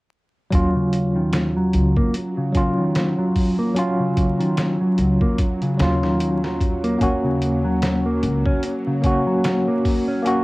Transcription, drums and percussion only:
0.52 kick, closed hi-hat
0.93 closed hi-hat
1.33 snare, closed hi-hat
1.74 closed hi-hat
1.97 kick
2.14 closed hi-hat
2.55 kick, closed hi-hat
2.95 snare, closed hi-hat
3.36 kick, open hi-hat
3.76 closed hi-hat
4.17 kick, closed hi-hat
4.40 closed hi-hat
4.57 snare, closed hi-hat
4.98 closed hi-hat
5.21 kick
5.38 kick, closed hi-hat
5.62 closed hi-hat
5.79 snare, closed hi-hat
6.03 snare
6.20 closed hi-hat
6.44 snare
6.60 kick, closed hi-hat
6.84 closed hi-hat
7.01 kick, closed hi-hat
7.42 closed hi-hat
7.82 snare, closed hi-hat
8.23 closed hi-hat
8.46 kick
8.63 closed hi-hat
9.04 kick, closed hi-hat
9.44 snare, closed hi-hat
9.85 kick, open hi-hat
10.26 closed hi-hat

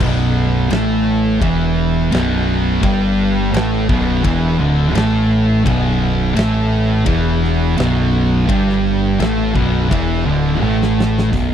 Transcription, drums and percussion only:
0.00 kick, crash
0.70 snare, ride bell
1.42 kick, ride bell
2.12 snare, ride bell
2.83 kick, ride bell
3.54 snare, ride bell
3.89 kick
4.24 kick, ride bell
4.95 snare, ride bell
5.66 kick, ride bell
6.36 snare, ride bell
7.06 kick, ride bell
7.44 snare
7.78 snare, ride bell
8.49 kick, ride bell
8.69 snare
9.20 snare, ride bell
9.55 kick
9.91 kick, ride bell
10.63 high tom
10.82 snare
11.00 snare
11.19 snare
11.33 kick, open hi-hat

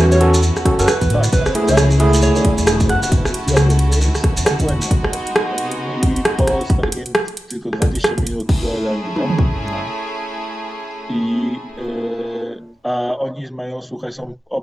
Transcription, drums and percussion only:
0.12 closed hi-hat, maracas
0.21 closed hi-hat
0.34 closed hi-hat, maracas
0.43 maracas
0.56 cross-stick, maracas
0.65 kick, cross-stick, closed hi-hat
0.79 closed hi-hat, maracas
0.88 cross-stick, closed hi-hat, maracas
1.01 kick, closed hi-hat, maracas
1.10 closed hi-hat
1.23 closed hi-hat, maracas
1.33 kick, closed hi-hat, maracas
1.46 cross-stick, maracas
1.55 closed hi-hat
1.68 closed hi-hat, maracas
1.77 cross-stick, closed hi-hat, maracas
1.91 maracas
2.00 closed hi-hat
2.13 closed hi-hat, maracas
2.22 maracas
2.36 maracas
2.45 kick, closed hi-hat
2.58 closed hi-hat, maracas
2.67 cross-stick, closed hi-hat, maracas
2.80 kick, closed hi-hat, maracas
2.89 cross-stick, closed hi-hat
3.03 closed hi-hat, maracas
3.12 kick, closed hi-hat, maracas
3.25 cross-stick, maracas
3.34 closed hi-hat
3.48 closed hi-hat, maracas
3.56 cross-stick, closed hi-hat, maracas
3.70 closed hi-hat, maracas
3.79 closed hi-hat
3.92 closed hi-hat, maracas
4.01 maracas
4.15 cross-stick, maracas
4.24 kick, cross-stick, closed hi-hat
4.37 closed hi-hat, maracas
4.46 cross-stick, closed hi-hat, maracas
4.59 kick, closed hi-hat, maracas
4.69 closed hi-hat
4.82 closed hi-hat, maracas
4.91 kick, closed hi-hat
5.04 cross-stick
5.13 closed hi-hat
5.27 closed hi-hat
5.36 cross-stick, closed hi-hat
5.58 closed hi-hat
5.71 closed hi-hat
6.03 kick, closed hi-hat
6.16 closed hi-hat
6.25 cross-stick, closed hi-hat
6.39 kick, closed hi-hat
6.47 cross-stick, closed hi-hat
6.61 closed hi-hat
6.70 kick, closed hi-hat
6.83 cross-stick
6.92 closed hi-hat
7.06 closed hi-hat
7.15 cross-stick, closed hi-hat
7.28 closed hi-hat
7.37 closed hi-hat
7.51 closed hi-hat
7.73 cross-stick
7.82 kick, cross-stick, closed hi-hat
7.95 closed hi-hat
8.04 cross-stick, closed hi-hat
8.18 kick, closed hi-hat
8.27 closed hi-hat
8.40 closed hi-hat
8.49 kick, crash
9.16 mid tom
9.30 floor tom
9.39 kick

